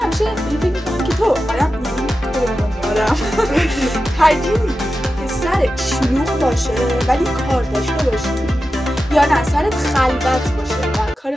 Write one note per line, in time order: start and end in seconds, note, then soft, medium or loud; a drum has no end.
0.00 1.58 A1 medium
0.00 1.56 A3 medium
0.00 9.43 C4 medium
0.00 0.07 C4 medium
0.00 1.58 D4 medium
0.00 0.07 E4 medium
0.00 0.11 E4 loud
0.00 0.07 A4 medium
0.00 0.07 G5 medium
0.00 closed hi-hat medium
0.00 closed hi-hat soft
0.00 cabasa soft
0.12 kick loud
0.12 snare loud
0.12 clap loud
0.12 closed hi-hat medium
0.12 cabasa medium
0.25 0.29 C4 medium
0.25 0.32 C4 loud
0.25 0.32 E4 medium
0.25 0.32 A4 medium
0.25 0.32 E5 loud
0.25 closed hi-hat soft
0.25 high conga medium
0.37 0.44 A3 medium
0.37 0.44 C4 medium
0.37 0.44 E4 medium
0.37 0.44 A4 medium
0.37 0.44 E5 loud
0.37 closed hi-hat medium
0.37 open hi-hat loud
0.37 cabasa medium
0.50 closed hi-hat medium
0.50 cabasa soft
0.61 0.68 C4 medium
0.61 0.68 E4 medium
0.61 0.66 A4 medium
0.61 0.68 A4 medium
0.61 0.68 E5 medium
0.61 kick loud
0.61 closed hi-hat medium
0.61 cabasa medium
0.75 0.81 C5 medium
0.75 snare soft
0.75 cabasa soft
0.86 0.97 C4 medium
0.86 0.97 E4 medium
0.86 0.97 A4 medium
0.86 0.97 D5 loud
0.86 closed hi-hat medium
0.86 open hi-hat loud
0.86 high conga medium
0.86 cabasa loud
0.99 1.06 C4 medium
0.99 1.05 C4 medium
0.99 1.05 E4 medium
0.99 1.05 A4 medium
0.99 1.05 E5 medium
0.99 closed hi-hat medium
0.99 cabasa soft
1.11 1.15 A3 medium
1.11 kick loud
1.11 snare loud
1.11 clap loud
1.11 closed hi-hat medium
1.11 cabasa medium
1.23 1.30 C4 medium
1.23 1.30 E4 medium
1.23 1.30 A4 medium
1.23 1.30 E5 loud
1.23 closed hi-hat soft
1.23 cabasa soft
1.35 1.42 C4 medium
1.35 1.42 E4 medium
1.35 1.46 A4 medium
1.35 1.42 A4 medium
1.35 1.42 E5 loud
1.35 closed hi-hat medium
1.35 open hi-hat medium
1.35 cabasa loud
1.49 1.58 E4 loud
1.49 closed hi-hat medium
1.49 cabasa soft
1.60 5.51 F1 medium
1.60 5.50 F3 medium
1.60 1.71 C4 medium
1.60 1.71 G4 medium
1.60 9.43 G4 medium
1.60 1.71 A4 medium
1.60 5.50 A4 medium
1.60 1.71 F5 loud
1.60 kick loud
1.60 closed hi-hat medium
1.60 closed hi-hat soft
1.60 high conga medium
1.60 cabasa medium
1.73 1.77 A3 medium
1.85 1.92 G3 medium
1.85 1.95 C4 medium
1.85 1.95 G4 medium
1.85 1.95 A4 medium
1.85 1.95 F5 medium
1.85 closed hi-hat medium
1.85 open hi-hat loud
1.85 cabasa medium
1.98 2.04 C4 medium
1.98 2.04 G4 medium
1.98 2.04 A4 medium
1.98 2.04 G5 medium
1.98 closed hi-hat soft
1.98 closed hi-hat medium
1.98 cabasa soft
2.09 2.14 F4 medium
2.09 kick loud
2.09 snare loud
2.09 clap loud
2.09 closed hi-hat medium
2.09 closed hi-hat soft
2.09 cabasa medium
2.22 2.28 C4 loud
2.22 2.28 G4 medium
2.22 2.29 G4 medium
2.22 2.28 A4 medium
2.22 2.28 F5 loud
2.22 high conga medium
2.33 2.41 C4 medium
2.33 2.41 G4 medium
2.33 2.41 A4 medium
2.33 2.41 F5 loud
2.33 closed hi-hat medium
2.33 open hi-hat loud
2.33 cabasa loud
2.47 2.53 A3 medium
2.47 closed hi-hat medium
2.47 cabasa soft
2.58 2.63 G3 medium
2.58 2.65 C4 medium
2.58 2.65 G4 medium
2.58 2.65 A4 medium
2.58 2.65 F5 medium
2.58 kick loud
2.58 closed hi-hat medium
2.58 closed hi-hat soft
2.58 cabasa medium
2.71 closed hi-hat soft
2.71 cabasa soft
2.83 2.94 C4 loud
2.83 2.94 F4 medium
2.83 2.94 G4 medium
2.83 2.94 A4 medium
2.83 2.94 D5 loud
2.83 snare medium
2.83 closed hi-hat medium
2.83 open hi-hat loud
2.83 high conga medium
2.83 cabasa medium
2.96 3.06 C4 loud
2.96 3.02 C4 medium
2.96 3.02 G4 medium
2.96 3.02 A4 medium
2.96 3.02 F5 medium
2.96 closed hi-hat soft
2.96 closed hi-hat medium
2.96 cabasa soft
3.07 kick loud
3.07 clap loud
3.07 closed hi-hat medium
3.07 cabasa soft
3.20 3.25 A3 medium
3.20 3.27 C4 medium
3.20 3.27 G4 medium
3.20 3.27 A4 medium
3.20 3.27 F5 loud
3.20 snare loud
3.20 closed hi-hat medium
3.20 cabasa soft
3.32 3.40 G3 medium
3.32 3.39 C4 loud
3.32 3.39 G4 medium
3.32 3.39 A4 medium
3.32 3.39 F5 loud
3.32 closed hi-hat soft
3.32 open hi-hat loud
3.32 cabasa medium
3.45 closed hi-hat medium
3.45 cabasa soft
3.57 3.68 C4 medium
3.57 3.61 F4 medium
3.57 3.68 G4 medium
3.57 3.68 A4 medium
3.57 3.68 F5 loud
3.57 kick loud
3.57 closed hi-hat soft
3.57 closed hi-hat medium
3.57 high conga medium
3.57 cabasa medium
3.69 3.76 G4 medium
3.69 cabasa soft
3.81 3.92 C4 medium
3.81 3.92 G4 medium
3.81 3.92 A4 medium
3.81 3.92 F5 medium
3.81 snare soft
3.81 closed hi-hat medium
3.81 open hi-hat loud
3.81 cabasa medium
3.94 4.01 A3 medium
3.94 4.00 C4 medium
3.94 4.00 G4 medium
3.94 4.00 A4 medium
3.94 4.00 G5 medium
3.94 closed hi-hat soft
3.94 closed hi-hat medium
3.94 cabasa soft
4.05 4.10 G3 medium
4.05 kick loud
4.05 snare loud
4.05 clap loud
4.05 closed hi-hat soft
4.05 closed hi-hat medium
4.05 cabasa medium
4.19 4.25 C4 loud
4.19 4.25 G4 medium
4.19 4.25 A4 medium
4.19 4.25 F5 loud
4.19 closed hi-hat soft
4.19 high conga medium
4.31 4.37 C4 medium
4.31 4.41 F4 medium
4.31 4.37 G4 medium
4.31 4.37 A4 medium
4.31 4.37 F5 medium
4.31 closed hi-hat medium
4.31 open hi-hat loud
4.31 cabasa loud
4.44 4.53 C4 loud
4.44 closed hi-hat medium
4.44 cabasa soft
4.55 4.62 C4 medium
4.55 4.62 G4 medium
4.55 4.62 A4 medium
4.55 4.62 F5 medium
4.55 kick loud
4.55 closed hi-hat medium
4.55 closed hi-hat soft
4.55 cabasa medium
4.68 4.72 A3 medium
4.68 snare soft
4.68 cabasa soft
4.80 4.91 C4 medium
4.80 4.91 G4 medium
4.80 4.91 A4 medium
4.80 4.84 A4 medium
4.80 4.91 G5 medium
4.80 snare medium
4.80 clap medium
4.80 closed hi-hat medium
4.80 open hi-hat loud
4.80 high conga medium
4.80 cabasa medium
4.93 snare loud
4.93 closed hi-hat medium
4.93 cabasa soft
5.04 5.11 C4 medium
5.04 5.11 G4 medium
5.04 5.11 A4 medium
5.04 5.09 C5 medium
5.04 5.11 G5 medium
5.04 kick loud
5.04 snare loud
5.04 clap loud
5.04 closed hi-hat medium
5.04 closed hi-hat soft
5.04 cabasa medium
5.17 5.24 G3 medium
5.17 closed hi-hat soft
5.17 cabasa soft
5.29 5.36 C4 medium
5.29 5.36 G4 medium
5.29 5.36 A4 medium
5.29 5.36 G5 medium
5.29 closed hi-hat medium
5.29 open hi-hat loud
5.29 cabasa medium
5.42 5.48 F4 loud
5.42 closed hi-hat medium
5.42 cabasa soft
5.54 9.45 C2 medium
5.54 9.43 C3 medium
5.54 5.64 C4 medium
5.54 9.43 E4 medium
5.54 5.64 E4 medium
5.54 5.64 G4 medium
5.54 5.58 G4 medium
5.54 5.64 E5 loud
5.54 kick loud
5.54 closed hi-hat soft
5.54 closed hi-hat medium
5.54 high conga medium
5.54 cabasa soft
5.67 5.73 C5 medium
5.78 5.89 C4 medium
5.78 5.89 E4 medium
5.78 5.89 G4 medium
5.78 5.89 E5 medium
5.78 closed hi-hat medium
5.78 open hi-hat loud
5.78 cabasa medium
5.91 5.98 C4 medium
5.91 5.97 C4 medium
5.91 5.97 E4 medium
5.91 5.97 G4 medium
5.91 5.97 G5 loud
5.91 closed hi-hat soft
5.91 closed hi-hat medium
5.91 cabasa soft
6.02 6.07 G3 medium
6.02 kick loud
6.02 snare loud
6.02 clap loud
6.02 closed hi-hat medium
6.02 closed hi-hat soft
6.02 cabasa medium
6.16 6.22 C4 loud
6.16 6.22 E4 medium
6.16 6.22 G4 medium
6.16 6.22 E5 loud
6.16 high conga medium
6.26 6.34 C4 medium
6.26 6.34 E4 medium
6.26 6.38 G4 medium
6.26 6.34 G4 medium
6.26 6.34 E5 loud
6.26 closed hi-hat medium
6.26 open hi-hat loud
6.26 cabasa loud
6.40 6.50 E4 medium
6.40 closed hi-hat medium
6.40 cabasa soft
6.52 6.59 C4 medium
6.52 6.59 E4 medium
6.52 6.59 G4 medium
6.52 6.59 E5 medium
6.52 kick loud
6.52 closed hi-hat soft
6.52 closed hi-hat medium
6.52 cabasa soft
6.65 6.69 C4 medium
6.65 closed hi-hat soft
6.65 cabasa soft
6.77 6.84 G3 medium
6.77 6.87 C4 medium
6.77 6.87 E4 medium
6.77 6.87 G4 medium
6.77 6.87 D5 loud
6.77 closed hi-hat medium
6.77 open hi-hat medium
6.77 high conga medium
6.77 cabasa medium
6.90 6.96 C4 medium
6.90 6.96 E4 medium
6.90 6.96 G4 medium
6.90 6.96 E5 medium
6.90 closed hi-hat medium
6.90 cabasa soft
7.00 7.05 G4 medium
7.00 kick loud
7.00 snare loud
7.00 clap loud
7.00 closed hi-hat medium
7.00 closed hi-hat soft
7.00 cabasa medium
7.14 7.20 C4 medium
7.14 7.20 E4 medium
7.14 7.20 G4 medium
7.14 7.20 C5 medium
7.14 7.20 E5 loud
7.14 cabasa soft
7.25 7.32 C4 loud
7.25 7.32 E4 medium
7.25 7.32 G4 medium
7.25 7.32 E5 loud
7.25 closed hi-hat medium
7.25 open hi-hat medium
7.25 low conga medium
7.25 cabasa medium
7.39 7.45 C4 medium
7.39 closed hi-hat medium
7.39 low conga medium
7.39 cabasa soft
7.50 7.55 G3 medium
7.50 7.61 C4 medium
7.50 7.61 E4 medium
7.50 7.61 G4 medium
7.50 7.61 E5 loud
7.50 kick loud
7.50 closed hi-hat soft
7.50 closed hi-hat medium
7.50 high conga medium
7.50 cabasa medium
7.64 cabasa soft
7.75 7.86 C4 medium
7.75 7.86 E4 medium
7.75 7.86 G4 medium
7.75 7.86 E5 medium
7.75 snare medium
7.75 closed hi-hat medium
7.75 open hi-hat medium
7.75 cabasa medium
7.87 7.94 C4 medium
7.87 7.97 E4 loud
7.87 7.94 E4 medium
7.87 7.94 G4 medium
7.87 7.94 G5 medium
7.87 closed hi-hat soft
7.87 closed hi-hat medium
7.87 cabasa soft
7.99 kick loud
7.99 snare loud
7.99 clap loud
7.99 closed hi-hat medium
7.99 cabasa medium
8.12 8.18 C4 loud
8.12 8.16 C4 medium
8.12 8.18 E4 medium
8.12 8.18 G4 medium
8.12 8.18 E5 loud
8.12 closed hi-hat soft
8.12 high conga medium
8.12 low conga medium
8.24 8.31 G3 medium
8.24 8.31 C4 medium
8.24 8.31 E4 medium
8.24 8.31 G4 medium
8.24 8.31 E5 loud
8.24 closed hi-hat medium
8.24 open hi-hat loud
8.24 cabasa medium
8.37 closed hi-hat medium
8.37 cabasa soft
8.48 8.55 C4 medium
8.48 8.55 E4 medium
8.48 8.55 G4 medium
8.48 8.53 G4 medium
8.48 8.55 E5 medium
8.48 kick loud
8.48 closed hi-hat medium
8.48 closed hi-hat soft
8.48 cabasa soft
8.61 8.68 C5 medium
8.61 snare soft
8.61 cabasa soft
8.73 8.84 C4 loud
8.73 8.84 E4 medium
8.73 8.84 G4 medium
8.73 8.84 D5 loud
8.73 closed hi-hat medium
8.73 open hi-hat loud
8.73 high conga medium
8.73 cabasa medium
8.86 8.93 C4 medium
8.86 8.92 C4 medium
8.86 8.92 E4 medium
8.86 8.92 G4 medium
8.86 8.92 E5 medium
8.86 closed hi-hat medium
8.86 cabasa soft
8.98 9.02 G3 medium
8.98 kick loud
8.98 snare loud
8.98 clap loud
8.98 closed hi-hat medium
8.98 cabasa soft
9.11 9.17 C4 medium
9.11 9.17 E4 medium
9.11 9.17 G4 medium
9.11 9.17 E5 loud
9.11 closed hi-hat soft
9.11 cabasa soft
9.22 9.29 C4 medium
9.22 9.29 E4 medium
9.22 9.29 G4 medium
9.22 9.33 G4 medium
9.22 9.29 E5 loud
9.22 closed hi-hat medium
9.22 open hi-hat loud
9.22 cabasa medium
9.35 9.45 E4 loud
9.35 closed hi-hat medium
9.35 low conga medium
9.35 cabasa soft
9.47 11.14 D2 medium
9.47 11.14 D3 medium
9.47 9.58 D4 medium
9.47 11.14 D4 medium
9.47 9.58 F4 medium
9.47 11.14 F4 medium
9.47 9.58 A4 medium
9.47 11.14 A4 medium
9.47 9.58 F5 loud
9.47 kick loud
9.47 closed hi-hat medium
9.47 high conga medium
9.47 cabasa soft
9.60 9.64 D4 medium
9.71 9.79 A3 medium
9.71 9.82 D4 medium
9.71 9.82 F4 medium
9.71 9.82 A4 medium
9.71 9.82 F5 medium
9.71 closed hi-hat medium
9.71 open hi-hat loud
9.71 cabasa medium
9.84 9.91 D4 medium
9.84 9.91 F4 medium
9.84 9.91 A4 medium
9.84 9.91 G5 loud
9.84 closed hi-hat medium
9.84 closed hi-hat soft
9.84 cabasa soft
9.96 10.00 A4 medium
9.96 kick loud
9.96 snare loud
9.96 clap loud
9.96 closed hi-hat medium
9.96 closed hi-hat soft
9.96 cabasa medium
10.09 10.15 D4 loud
10.09 10.15 F4 medium
10.09 10.15 A4 medium
10.09 10.16 D5 medium
10.09 10.15 F5 loud
10.09 high conga medium
10.21 10.27 D4 medium
10.21 10.27 F4 medium
10.21 10.27 A4 medium
10.21 10.27 F5 loud
10.21 snare medium
10.21 closed hi-hat medium
10.21 open hi-hat loud
10.21 cabasa medium
10.27 snare medium
10.27 closed hi-hat medium
10.34 10.40 D4 medium
10.34 snare medium
10.34 closed hi-hat medium
10.34 cabasa soft
10.39 snare medium
10.39 closed hi-hat medium
10.45 10.50 A3 medium
10.45 10.52 D4 medium
10.45 10.52 F4 medium
10.45 10.52 A4 medium
10.45 10.52 F5 medium
10.45 kick loud
10.45 closed hi-hat medium
10.45 cabasa soft
10.58 closed hi-hat soft
10.58 cabasa soft
10.70 10.81 D4 medium
10.70 10.81 F4 medium
10.70 10.81 A4 medium
10.70 10.81 E5 loud
10.70 snare loud
10.70 closed hi-hat medium
10.70 open hi-hat medium
10.70 high conga medium
10.70 cabasa medium
10.82 10.89 D4 medium
10.82 10.92 F4 loud
10.82 10.89 F4 medium
10.82 10.89 A4 medium
10.82 10.89 F5 medium
10.82 closed hi-hat medium
10.82 cabasa soft
10.94 kick loud
10.94 snare loud
10.94 clap loud
10.94 closed hi-hat medium
10.94 cabasa soft
11.07 11.13 D4 medium
11.07 11.11 D4 medium
11.07 11.13 F4 medium
11.07 11.13 A4 medium
11.07 11.13 F5 loud
11.07 cabasa soft